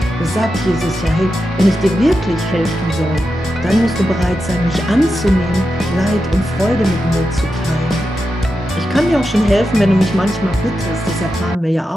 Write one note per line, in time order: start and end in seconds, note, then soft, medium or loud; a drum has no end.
0.00 0.27 B1 medium
0.00 0.28 F#3 medium
0.00 0.31 F#3 medium
0.00 0.29 B3 medium
0.00 0.30 B3 medium
0.00 0.55 B3 medium
0.00 0.28 D4 medium
0.00 0.82 D4 medium
0.00 0.26 F#4 medium
0.00 0.13 C#5 loud
0.00 kick loud
0.00 closed hi-hat medium
0.13 0.43 D5 loud
0.27 0.54 F#2 medium
0.27 1.08 F#3 medium
0.27 0.60 B3 medium
0.27 0.54 B3 medium
0.27 0.55 D4 medium
0.27 0.56 F#4 medium
0.27 closed hi-hat medium
0.32 0.57 F#3 medium
0.43 0.81 E5 loud
0.53 1.05 A1 medium
0.53 1.07 B2 medium
0.53 1.05 F#3 medium
0.53 1.08 B3 medium
0.53 1.34 B3 medium
0.53 1.07 D4 medium
0.53 1.07 F#4 medium
0.53 snare loud
0.53 closed hi-hat medium
0.58 1.08 F#3 medium
0.58 1.12 B3 medium
0.80 1.08 F#4 medium
0.80 1.05 D5 medium
0.80 closed hi-hat medium
0.94 closed hi-hat medium
1.06 1.33 A1 medium
1.06 1.59 A2 medium
1.06 1.59 E3 medium
1.06 1.87 E3 medium
1.06 1.34 A3 loud
1.06 1.33 C#4 medium
1.06 1.32 E4 loud
1.06 1.88 C#5 loud
1.06 kick loud
1.06 closed hi-hat medium
1.10 1.60 A2 medium
1.10 1.38 E3 medium
1.10 1.33 A3 medium
1.32 1.59 A1 medium
1.32 1.63 A3 medium
1.32 1.59 A3 medium
1.32 2.13 B3 medium
1.32 1.61 C#4 medium
1.32 1.62 E4 medium
1.32 closed hi-hat medium
1.39 1.63 E3 medium
1.59 2.10 A1 medium
1.59 2.13 A2 medium
1.59 2.64 E3 medium
1.59 1.90 E3 medium
1.59 1.88 A3 medium
1.59 3.23 C#4 medium
1.59 1.86 C#4 medium
1.59 1.85 E4 medium
1.59 snare loud
1.59 closed hi-hat medium
1.64 1.86 A3 medium
1.84 2.39 E3 medium
1.84 2.38 A3 medium
1.84 2.39 C#4 medium
1.84 2.38 E4 medium
1.84 2.10 B4 medium
1.84 closed hi-hat medium
1.89 2.43 E3 medium
1.89 2.40 A3 medium
2.10 2.38 A1 medium
2.10 2.65 B3 medium
2.10 2.93 A4 medium
2.10 kick loud
2.10 closed hi-hat medium
2.38 2.64 A1 medium
2.38 5.90 E3 medium
2.38 2.66 A3 medium
2.38 2.64 A3 medium
2.38 2.67 C#4 medium
2.38 2.68 E4 medium
2.38 closed hi-hat medium
2.43 2.66 E3 medium
2.64 2.90 A1 medium
2.64 3.16 A2 medium
2.64 3.17 E3 medium
2.64 3.21 E3 medium
2.64 3.17 A3 medium
2.64 3.18 A3 medium
2.64 3.19 B3 medium
2.64 3.19 C#4 medium
2.64 3.20 E4 medium
2.64 snare loud
2.64 closed hi-hat medium
2.90 3.17 E2 medium
2.90 3.19 A4 medium
2.90 3.18 C#5 medium
2.90 closed hi-hat medium
3.15 3.43 E1 medium
3.15 3.71 E2 medium
3.15 3.71 E3 medium
3.15 3.47 G#3 medium
3.15 3.57 B4 medium
3.15 kick loud
3.15 closed hi-hat medium
3.19 3.46 B2 medium
3.19 3.43 E3 medium
3.19 3.44 B3 medium
3.19 3.45 B3 loud
3.19 3.44 E4 loud
3.44 3.70 E1 medium
3.44 3.72 B2 medium
3.44 3.74 E3 medium
3.44 3.72 G#3 medium
3.44 3.98 B3 medium
3.44 3.73 B3 medium
3.44 3.74 E4 medium
3.44 closed hi-hat medium
3.56 3.95 E5 medium
3.70 3.96 E1 medium
3.70 4.75 E2 medium
3.70 4.00 B2 medium
3.70 4.75 E3 medium
3.70 4.01 G#3 medium
3.70 3.98 B3 medium
3.70 5.03 C#4 medium
3.70 3.97 E4 medium
3.70 snare loud
3.70 closed hi-hat medium
3.75 3.98 E3 medium
3.96 4.22 E1 medium
3.96 4.48 E3 medium
3.96 4.24 B3 medium
3.96 4.51 B3 medium
3.96 4.48 E4 medium
3.96 4.23 C#5 medium
3.96 closed hi-hat medium
4.01 4.52 B2 medium
4.01 4.51 G#3 medium
4.21 4.48 E1 medium
4.21 4.49 B3 medium
4.21 4.74 B4 medium
4.21 kick loud
4.21 closed hi-hat medium
4.49 4.74 B1 medium
4.49 4.77 E3 medium
4.49 4.76 G#3 medium
4.49 4.75 B3 medium
4.49 4.78 B3 medium
4.49 4.78 E4 medium
4.49 closed hi-hat medium
4.53 4.75 B2 medium
4.75 5.25 D2 medium
4.75 5.25 E2 medium
4.75 5.27 B2 medium
4.75 5.26 E3 medium
4.75 5.28 G#3 medium
4.75 5.28 B3 medium
4.75 5.29 B3 medium
4.75 5.26 G#4 medium
4.75 snare loud
4.75 closed hi-hat medium
4.79 5.29 E3 medium
4.79 5.29 E4 medium
5.01 6.33 G#4 medium
5.01 closed hi-hat medium
5.15 closed hi-hat medium
5.27 5.53 E1 medium
5.27 5.79 E2 medium
5.27 5.57 B2 medium
5.27 5.78 E3 medium
5.27 5.53 E3 medium
5.27 5.56 G#3 medium
5.27 5.53 B3 medium
5.27 5.55 B3 loud
5.27 5.82 B4 medium
5.27 kick loud
5.27 closed hi-hat medium
5.31 5.53 E4 loud
5.53 5.79 E1 medium
5.53 5.83 E3 medium
5.53 6.04 B3 medium
5.53 5.81 B3 medium
5.53 5.81 E4 medium
5.53 closed hi-hat medium
5.58 5.81 B2 medium
5.58 5.79 G#3 medium
5.80 6.30 E1 medium
5.80 6.33 E2 medium
5.80 6.07 B2 medium
5.80 6.33 E3 medium
5.80 6.09 G#3 medium
5.80 6.08 B3 medium
5.80 7.12 C#4 medium
5.80 6.06 E4 medium
5.80 6.30 C#5 medium
5.80 snare loud
5.80 closed hi-hat medium
5.84 6.04 E3 medium
6.05 6.60 B2 medium
6.05 6.56 E3 medium
6.05 6.31 B3 medium
6.05 6.61 B3 medium
6.05 6.58 E4 medium
6.05 closed hi-hat medium
6.10 6.62 G#3 medium
6.31 6.58 E1 medium
6.31 6.59 B3 medium
6.31 kick loud
6.31 closed hi-hat medium
6.57 6.84 E1 medium
6.57 6.85 B2 medium
6.57 6.86 E3 medium
6.57 6.86 B3 medium
6.57 6.87 E4 medium
6.57 closed hi-hat medium
6.61 6.85 G#3 medium
6.61 6.87 B3 medium
6.84 7.11 E1 medium
6.84 7.36 E2 medium
6.84 7.36 B2 medium
6.84 7.37 E3 medium
6.84 7.38 E3 medium
6.84 7.37 G#3 medium
6.84 7.66 B3 medium
6.84 7.40 B3 medium
6.84 7.38 E4 medium
6.84 snare loud
6.84 closed hi-hat medium
7.12 7.37 B1 medium
7.12 7.39 G#4 medium
7.12 closed hi-hat medium
7.37 7.63 B1 medium
7.37 7.89 B2 medium
7.37 7.91 B2 medium
7.37 7.89 F#3 medium
7.37 7.66 F#3 medium
7.37 8.18 F#3 medium
7.37 7.68 B3 medium
7.37 7.66 D4 medium
7.37 8.44 D5 medium
7.37 kick loud
7.37 closed hi-hat medium
7.41 7.64 B3 medium
7.41 7.64 F#4 loud
7.52 snare soft
7.64 7.90 B1 medium
7.64 7.91 F#3 medium
7.64 7.92 B3 medium
7.64 8.45 B3 medium
7.64 7.91 D4 medium
7.64 7.92 F#4 medium
7.64 closed hi-hat medium
7.68 7.91 B3 medium
7.90 8.16 B1 medium
7.90 8.43 B2 medium
7.90 8.43 F#3 medium
7.90 8.18 F#3 medium
7.90 8.20 B3 medium
7.90 8.15 B3 medium
7.90 8.17 D4 medium
7.90 9.24 D4 medium
7.90 8.16 F#4 medium
7.90 snare loud
7.90 closed hi-hat medium
8.15 8.42 B1 medium
8.15 8.70 F#3 medium
8.15 8.67 B3 medium
8.15 8.70 D4 medium
8.15 8.67 F#4 medium
8.15 closed hi-hat medium
8.20 8.71 B3 medium
8.43 8.69 B1 medium
8.43 8.96 B3 medium
8.43 8.70 E5 medium
8.43 kick loud
8.43 closed hi-hat medium
8.68 8.95 F#2 medium
8.68 8.97 F#3 medium
8.68 9.50 F#3 medium
8.68 8.99 B3 medium
8.68 8.97 D4 medium
8.68 8.98 F#4 medium
8.68 8.95 D5 medium
8.68 closed hi-hat medium
8.72 8.97 B3 medium
8.95 9.46 A1 medium
8.95 9.45 B2 medium
8.95 9.47 F#3 medium
8.95 9.48 F#3 medium
8.95 9.76 B3 medium
8.95 9.48 B3 medium
8.95 9.49 B3 medium
8.95 9.49 D4 medium
8.95 9.49 F#4 medium
8.95 9.34 F#5 loud
8.95 snare loud
8.95 closed hi-hat medium
9.23 9.50 F#4 medium
9.23 closed hi-hat medium
9.35 9.47 D5 medium
9.35 closed hi-hat medium
9.46 9.74 A1 medium
9.46 10.00 A2 medium
9.46 10.01 A2 medium
9.46 10.00 E3 medium
9.46 9.77 E3 medium
9.46 9.77 A3 medium
9.46 9.73 A3 medium
9.46 9.75 C#4 medium
9.46 9.75 C#5 medium
9.46 kick loud
9.46 closed hi-hat medium
9.51 10.28 E3 medium
9.51 9.74 E4 loud
9.74 10.01 A1 medium
9.74 10.03 E3 medium
9.74 10.03 A3 medium
9.74 10.00 A3 medium
9.74 10.55 B3 medium
9.74 10.02 C#4 medium
9.74 10.03 E4 medium
9.74 10.03 B4 medium
9.74 closed hi-hat medium
10.00 10.52 A1 medium
10.00 10.54 A2 medium
10.00 11.06 E3 medium
10.00 10.30 E3 medium
10.00 10.30 A3 medium
10.00 11.55 C#4 medium
10.00 10.29 C#4 medium
10.00 10.28 E4 medium
10.00 11.03 A4 medium
10.00 snare loud
10.00 closed hi-hat medium
10.04 10.25 A3 medium
10.27 10.83 E3 medium
10.27 10.84 E3 medium
10.27 10.79 A3 medium
10.27 10.81 C#4 medium
10.27 10.79 E4 medium
10.27 closed hi-hat medium
10.31 10.81 A3 medium
10.54 10.79 A1 medium
10.54 11.07 B3 medium
10.54 kick loud
10.54 closed hi-hat medium
10.79 11.06 A1 medium
10.79 11.10 A3 medium
10.79 11.06 A3 medium
10.79 11.08 C#4 medium
10.79 11.09 E4 medium
10.79 closed hi-hat medium
10.83 11.55 E3 medium
10.83 11.08 E3 medium
11.06 11.32 A1 medium
11.06 11.55 A2 medium
11.06 11.55 E3 medium
11.06 11.55 A3 medium
11.06 11.55 B3 medium
11.06 11.55 C#4 medium
11.06 11.55 E4 medium
11.06 snare loud
11.06 closed hi-hat medium
11.11 11.55 A3 medium
11.33 11.55 E2 medium
11.33 11.55 A4 medium
11.33 closed hi-hat medium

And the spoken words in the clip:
Das sagt Jesus ja, hey, wenn ich dir wirklich helfen soll, dann musst du bereit sein, mich anzunehmen, Leid und Freude mit mir zu teilen. Ich kann dir auch schon helfen, wenn du mich manchmal bittest, das erfahren wir ja